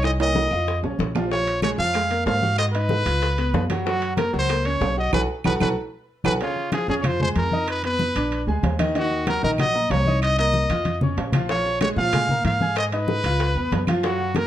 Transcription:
Already playing: upright bass C2, grand piano D#4 D#5
0.03 trumpet D#5, high bongo, high conga, high timbale, claves
0.20 grand piano A#3 A#4, trumpet D#5, high conga, high timbale
0.35 high bongo, high conga, high timbale
0.51 upright bass F2, grand piano F4 F5, high bongo, high conga, claves
0.67 high bongo, high conga
0.83 upright bass B1, grand piano C#4 C#5, high bongo, high conga, low timbale
0.99 upright bass A#1, high bongo, low bongo, high conga
1.15 grand piano F3 F4, high bongo, high conga, low timbale, claves
1.31 grand piano F3 F4, trumpet C#5, high bongo, high conga
1.47 high conga, high timbale
1.62 grand piano G#3 G#4, trumpet C#5, high bongo, high conga, high timbale, low timbale, claves
1.78 upright bass F2, grand piano F3 F4, trumpet F5, high conga
1.94 grand piano G#3 G#4, high bongo, high conga, high timbale, claves
2.10 grand piano A#3 A#4, high conga, high timbale
2.26 upright bass G#2, trumpet F5, high bongo, low bongo, high conga, low timbale
2.42 grand piano F#4 F#5, high conga
2.58 trumpet D#5, high bongo, high conga, high timbale, claves
2.73 grand piano D#4 D#5, trumpet B4, high conga, high timbale
2.89 high bongo, high conga, low timbale
3.06 upright bass C#2, grand piano F4 F5, high bongo, high conga, high timbale, claves
3.22 high bongo, high conga, high timbale
3.38 grand piano B3 B4, high bongo, high conga, high timbale
3.53 upright bass F#2, high bongo, low bongo, high conga, low timbale
3.70 grand piano F#3 F#4, high bongo, high conga, high timbale, claves
3.85 grand piano F#3 F#4, trumpet F#4, high bongo, high conga
4.02 high conga, high timbale
4.17 grand piano A#3 A#4, trumpet A#4, high bongo, high conga, high timbale, low timbale, claves
4.33 upright bass C#2, grand piano F#3 F#4, high conga
4.39 trumpet C5
4.49 grand piano A#3 A#4, high bongo, high conga, high timbale, claves
4.65 grand piano C#4 C#5, trumpet C#5, high conga, high timbale
4.81 upright bass B1, high bongo, low bongo, high conga, low timbale
4.97 grand piano F#4 F#5, trumpet D#5
5.13 upright bass B1, grand piano F#4 A4 B4, trumpet B4, high bongo, high conga, high timbale, claves
5.44 upright bass B1, grand piano F#4 A4 B4, trumpet B4, high bongo, high conga, high timbale, claves
5.60 upright bass B1, grand piano F#4 A4 B4, trumpet B4, high bongo, high conga, high timbale, claves
6.24 upright bass B1, grand piano F#4 A4 B4, trumpet B4, high bongo, high conga, high timbale, claves
6.41 grand piano C#3 C#4 C#5, trumpet F4, high conga, high timbale
6.56 high conga
6.72 grand piano F3 F4 F5, trumpet G#4, high conga, high timbale, claves
6.88 upright bass F2, grand piano C#3 C#4 C#5, trumpet G#4, high conga
7.01 grand piano F3 F4 F5, trumpet C#5, high conga, low conga, high timbale, claves
7.07 trumpet C5
7.20 grand piano G#3 G#4 G#5, trumpet C5, high conga, low conga
7.36 upright bass F2, trumpet A#4, high conga, high timbale
7.52 grand piano D#4 D#5 D#6, high conga
7.67 trumpet B4, high conga, high timbale, claves
7.83 grand piano B3 B4 B5, trumpet B4, high conga, high timbale
7.99 high conga
8.15 upright bass A#1, grand piano D4 D5 D6, high conga, high timbale, claves
8.31 high conga, high timbale
8.47 upright bass D2, grand piano G#3 G#4 G#5, high conga
8.63 upright bass D#2, high conga, high timbale, low timbale
8.79 grand piano D#3 D#4 D#5, high conga, high timbale, claves
8.95 grand piano D#3 D#4 D#5, trumpet F#4, high conga, high timbale
9.11 high conga
9.27 grand piano F#3 F#4 F#5, trumpet A#4, high conga, high timbale, claves
9.43 upright bass A#1, grand piano D#3 D#4 D#5, trumpet A#4, high conga
9.58 grand piano F#3 F#4 F#5, trumpet D#5, high conga, low conga, high timbale, claves
9.75 grand piano A#3 A#4 A#5, high conga
9.90 upright bass C2, trumpet C#5, high conga, high timbale, low timbale
10.06 grand piano D#4 D#5 D#6, high conga
10.22 trumpet D#5, high conga, high timbale, claves
10.38 grand piano A#3 A#4 A#5, trumpet D#5, high conga, high timbale
10.54 high conga
10.69 upright bass F2, grand piano F4 F5 F6, high conga, high timbale, claves
10.85 high conga, high timbale
11.01 grand piano C#4 C#5 C#6, low conga
11.17 upright bass A#1, high timbale, low timbale
11.32 grand piano F3 F4 F5, low conga, high timbale, claves
11.49 grand piano F3 F4 F5, trumpet C#5, high bongo, high conga, high timbale
11.65 high bongo, high conga
11.81 grand piano G#3 G#4 G#5, trumpet C#5, high bongo, high conga, high timbale, claves
11.96 upright bass A#2, grand piano F3 F4 F5, trumpet F5, high bongo, high conga
12.13 grand piano G#3 G#4 G#5, high bongo, high conga, low conga, high timbale, claves
12.29 grand piano A#3 A#4 A#5, high conga, low conga
12.44 upright bass G#2, trumpet F5, high bongo, low bongo, high conga, high timbale
12.61 grand piano G#4 G#5 G#6, high bongo, high conga
12.76 trumpet D#5, high bongo, high conga, high timbale, claves
12.92 grand piano D#4 D#5 D#6, trumpet B4, high bongo, high conga, high timbale
13.08 high bongo, high conga
13.24 upright bass C#2, grand piano F4 F5 F6, high bongo, high conga, high timbale, claves
13.40 high bongo, high conga, high timbale
13.56 upright bass E2, grand piano B3 B4 B5, high conga
13.72 upright bass F#2, high bongo, low bongo, high conga, high timbale, low timbale
13.87 grand piano F3 F4 F5, high bongo, high conga, high timbale, claves
14.03 grand piano F#3 F#4 F5, trumpet F#4, high bongo, high conga, high timbale
14.20 high bongo, high conga
14.35 grand piano A#3 A#4 A#5, trumpet A#4, high bongo, high conga, high timbale, claves

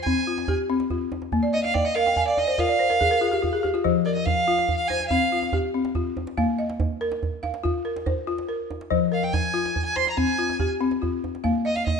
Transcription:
Already playing: balafon C5
0.04 balafon C4, violin G#5, djembe bass
0.27 balafon F4
0.38 djembe slap
0.48 balafon G4, djembe tone, djembe bass
0.70 balafon C4
0.80 djembe slap
0.90 balafon F4, djembe slap, djembe bass
1.12 djembe tone
1.22 djembe slap
1.32 balafon A#3, djembe slap, djembe bass
1.43 balafon D5, djembe slap
1.53 violin D#5, balafon D#5, djembe slap
1.64 violin F5, balafon F5, djembe slap
1.74 violin D5, balafon G5, djembe tone, djembe bass
1.85 balafon D#5, violin D#5
1.95 balafon A#4 F5, violin F5
2.06 balafon G5, djembe slap
2.16 balafon G#5, djembe slap, djembe bass
2.28 violin D5, balafon F5
2.38 balafon D5, violin D#5, djembe slap, djembe tone
2.48 balafon C5, djembe slap
2.58 balafon F4 A#4, violin F5, djembe slap, djembe bass
2.69 balafon D5
2.79 balafon C5, djembe slap
2.90 balafon A#4, djembe slap
3.00 balafon G#4, djembe slap, djembe tone, djembe bass
3.11 balafon A#4, djembe slap
3.21 balafon F4 G#4
3.31 balafon G4, djembe slap
3.42 balafon F4, djembe bass
3.53 balafon G#4
3.63 balafon G4, djembe tone
3.74 balafon F4, djembe slap
3.84 balafon F3 C5, djembe bass
4.05 balafon A#4, violin D5
4.15 violin D#5, djembe slap
4.26 violin F5, djembe tone, djembe bass
4.48 balafon F4
4.58 djembe slap
4.69 djembe slap, djembe bass
4.77 violin F5
4.88 balafon C5, violin G#5, djembe tone
5.00 djembe slap
5.08 balafon C4, violin F5, djembe bass
5.32 balafon F4
5.42 djembe slap
5.53 balafon G4, djembe tone, djembe bass
5.74 balafon C4
5.85 djembe slap
5.95 balafon F4, djembe slap, djembe bass
6.17 djembe tone
6.27 djembe slap
6.37 balafon A#3 F5, djembe bass
6.59 balafon D#5
6.70 djembe slap
6.80 djembe tone, djembe bass
7.01 balafon A#4
7.12 djembe slap
7.23 djembe slap, djembe bass
7.43 balafon F5, djembe tone
7.54 djembe slap
7.64 balafon F4, djembe bass
7.85 balafon A#4
7.96 djembe slap
8.06 balafon C5, djembe tone, djembe bass
8.27 balafon F4
8.38 djembe slap
8.49 balafon A#4, djembe slap
8.70 djembe tone
8.81 djembe slap
8.91 balafon F3 C5, djembe bass
9.12 balafon A#4, violin F5
9.23 violin G5, djembe slap
9.34 violin G#5, djembe tone, djembe bass
9.54 balafon F4
9.65 djembe slap
9.76 djembe slap, djembe bass
9.85 violin G#5
9.96 balafon C5, violin C6, djembe tone
10.07 violin A#5, djembe slap
10.17 balafon C4, violin G#5, djembe bass
10.38 balafon F4
10.50 djembe slap
10.60 balafon G4, djembe tone, djembe bass
10.81 balafon C4
10.91 djembe slap
11.02 balafon F4, djembe slap, djembe bass
11.24 djembe tone
11.35 djembe slap
11.44 balafon A#3 F5, djembe bass
11.56 djembe slap
11.65 balafon D#5, violin D#5
11.76 violin F5, djembe slap
11.86 violin D#5, djembe tone, djembe bass

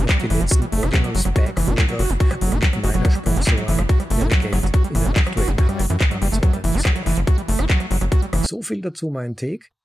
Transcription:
0.09 acid bass G3, kick, cross-stick, clap, closed hi-hat
0.20 acid bass F#3, closed hi-hat
0.30 analog synth bass F#1, acid bass E3, cross-stick, open hi-hat
0.41 analog synth bass F#1, acid bass F#3, closed hi-hat
0.51 acid bass F#4, kick, cross-stick, closed hi-hat
0.62 acid bass G3, closed hi-hat
0.72 analog synth bass F#1, acid bass A3, open hi-hat
0.83 analog synth bass F#1, acid bass F#4, cross-stick, closed hi-hat
0.94 acid bass F#3, kick, clap, closed hi-hat
1.04 acid bass F#3, cross-stick, closed hi-hat
1.15 analog synth bass F#1, acid bass F#3, open hi-hat
1.25 analog synth bass F#1, acid bass F#3, cross-stick, closed hi-hat
1.36 acid bass F#4, kick, closed hi-hat
1.46 acid bass G3, closed hi-hat
1.57 analog synth bass F#1, acid bass E3, cross-stick, open hi-hat
1.67 analog synth bass F#1, acid bass F#4, closed hi-hat
1.78 acid bass F#3, kick, cross-stick, clap, closed hi-hat
1.89 acid bass F#3, closed hi-hat
1.99 analog synth bass F#1, acid bass F#4, open hi-hat
2.10 analog synth bass F#1, acid bass F#3, closed hi-hat
2.20 acid bass F#4, kick, closed hi-hat
2.31 acid bass G3, cross-stick, closed hi-hat
2.41 analog synth bass F#1, acid bass F#3, open hi-hat
2.52 analog synth bass F#1, acid bass F#4, cross-stick, closed hi-hat
2.63 acid bass F#3, kick, clap, closed hi-hat
2.73 acid bass F#3, cross-stick, closed hi-hat
2.84 analog synth bass F#1, acid bass F#4, open hi-hat
2.94 analog synth bass F#1, acid bass F#3, closed hi-hat
3.05 acid bass F#3, kick, cross-stick, closed hi-hat
3.15 acid bass G3, closed hi-hat
3.26 analog synth bass F#1, acid bass E3, cross-stick, open hi-hat
3.36 analog synth bass F#1, acid bass F#4, closed hi-hat
3.47 acid bass G3, kick, cross-stick, clap, closed hi-hat
3.58 acid bass F#3, closed hi-hat
3.68 analog synth bass F#1, acid bass E3, open hi-hat
3.79 analog synth bass F#1, acid bass F#3, cross-stick, closed hi-hat
3.89 acid bass F#4, kick, closed hi-hat
4.00 acid bass G3, cross-stick, closed hi-hat
4.10 analog synth bass F#1, acid bass A3, open hi-hat
4.21 analog synth bass F#1, acid bass F#4, cross-stick, closed hi-hat
4.32 acid bass F#3, kick, clap, closed hi-hat
4.42 acid bass F#3, closed hi-hat
4.53 analog synth bass F#1, acid bass F#3, cross-stick, open hi-hat
4.63 analog synth bass F#1, acid bass F#3, closed hi-hat
4.74 acid bass F#4, kick, cross-stick, closed hi-hat
4.84 acid bass G3, closed hi-hat
4.95 analog synth bass F#1, acid bass E3, cross-stick, open hi-hat
5.05 analog synth bass F#1, acid bass F#4, closed hi-hat
5.16 acid bass F#3, kick, clap, closed hi-hat
5.27 acid bass F#3, cross-stick, closed hi-hat
5.37 analog synth bass F#1, acid bass F#4, open hi-hat
5.48 analog synth bass F#1, acid bass F#3, cross-stick, closed hi-hat
5.58 acid bass F#4, kick, closed hi-hat
5.69 acid bass G3, cross-stick, closed hi-hat
5.79 analog synth bass F#1, acid bass F#3, open hi-hat
5.90 analog synth bass F#2, acid bass E3, closed hi-hat
6.01 acid bass E3, kick, cross-stick, clap, closed hi-hat
6.11 acid bass F#3, closed hi-hat
6.22 analog synth bass F#1, acid bass G3, cross-stick, open hi-hat
6.32 analog synth bass F#1, acid bass A3, closed hi-hat
6.43 acid bass F#3, kick, closed hi-hat
6.53 acid bass G3, cross-stick, closed hi-hat
6.64 analog synth bass F#1, acid bass E3, open hi-hat
6.74 analog synth bass F#1, acid bass F#4, closed hi-hat
6.85 acid bass F#3, kick, cross-stick, clap, closed hi-hat
6.96 acid bass F#3, closed hi-hat
7.06 analog synth bass F#1, acid bass E3, cross-stick, open hi-hat
7.17 analog synth bass F#1, acid bass F#3, closed hi-hat
7.27 acid bass F#4, kick, cross-stick, closed hi-hat
7.38 acid bass G3, closed hi-hat
7.48 analog synth bass F#1, acid bass A3, open hi-hat
7.59 analog synth bass F#1, acid bass F#4, cross-stick, closed hi-hat
7.70 acid bass F#3, kick, clap, closed hi-hat
7.80 acid bass F#3, cross-stick, closed hi-hat
7.91 analog synth bass F#1, acid bass F#3, open hi-hat
8.01 analog synth bass F#1, acid bass F#3, cross-stick, closed hi-hat
8.12 acid bass F#4, kick, closed hi-hat
8.22 acid bass G3, closed hi-hat
8.33 analog synth bass F#1, acid bass E3, cross-stick, open hi-hat

